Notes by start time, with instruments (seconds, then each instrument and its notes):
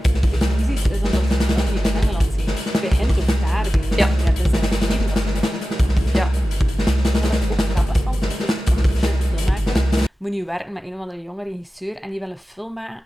0.04 sub bass C2, kick, closed hi-hat
0.14 snare
0.23 kick, open hi-hat
0.32 snare
0.41 snare, closed hi-hat
0.49 snare
0.59 closed hi-hat
0.68 sub bass G1
0.76 closed hi-hat
0.85 kick
0.94 closed hi-hat
1.04 snare
1.13 sub bass C2, snare, closed hi-hat
1.22 snare
1.30 snare, closed hi-hat
1.40 snare, closed hi-hat
1.49 snare, closed hi-hat
1.57 snare, closed hi-hat
1.66 sub bass G1, snare, closed hi-hat
1.76 snare
1.85 snare, closed hi-hat
1.94 snare
2.02 kick, closed hi-hat
2.11 sub bass G1, closed hi-hat
2.20 kick, closed hi-hat
2.38 closed hi-hat
2.47 snare
2.56 closed hi-hat
2.66 snare
2.75 snare, closed hi-hat
2.83 snare
2.91 sub bass C2, kick, closed hi-hat
3.02 snare
3.09 kick, open hi-hat
3.19 snare
3.28 snare, closed hi-hat
3.38 snare
3.47 closed hi-hat
3.55 sub bass G1
3.64 closed hi-hat
3.74 kick
3.83 closed hi-hat
3.91 snare
4.00 sub bass C2, snare, closed hi-hat
4.09 snare
4.18 snare, closed hi-hat
4.27 kick
4.36 closed hi-hat
4.45 kick
4.53 sub bass G1, snare, closed hi-hat
4.62 snare, closed hi-hat
4.72 snare, closed hi-hat
4.81 snare, closed hi-hat
4.90 snare, closed hi-hat
4.99 sub bass G1, snare
5.07 snare, closed hi-hat
5.16 snare, closed hi-hat
5.26 snare
5.35 snare, closed hi-hat
5.43 snare, closed hi-hat
5.52 snare
5.61 snare, closed hi-hat
5.71 snare
5.79 sub bass C2, kick, closed hi-hat
5.88 snare
5.97 kick, open hi-hat
6.06 snare
6.15 snare, closed hi-hat
6.24 snare
6.34 closed hi-hat
6.42 sub bass G1
6.51 closed hi-hat
6.61 kick
6.68 closed hi-hat
6.79 snare
6.87 sub bass C2, snare, closed hi-hat
6.97 snare
7.05 snare, closed hi-hat
7.15 snare, closed hi-hat
7.23 snare, closed hi-hat
7.32 snare, closed hi-hat
7.41 sub bass G1, snare, closed hi-hat
7.51 snare
7.59 snare, closed hi-hat
7.69 snare
7.77 kick, closed hi-hat
7.86 sub bass G1, closed hi-hat
7.95 kick, closed hi-hat
8.13 closed hi-hat
8.22 snare
8.30 closed hi-hat
8.40 snare
8.49 snare, closed hi-hat
8.57 snare
8.66 sub bass C2, kick, closed hi-hat
8.77 snare
8.84 kick, open hi-hat
8.95 snare
9.03 snare, closed hi-hat
9.12 snare
9.21 closed hi-hat
9.30 sub bass G1
9.38 closed hi-hat
9.48 kick
9.57 closed hi-hat
9.66 snare
9.74 sub bass C2, snare, closed hi-hat
9.84 snare
9.92 snare, closed hi-hat
9.97 snare, closed hi-hat
10.01 snare, closed hi-hat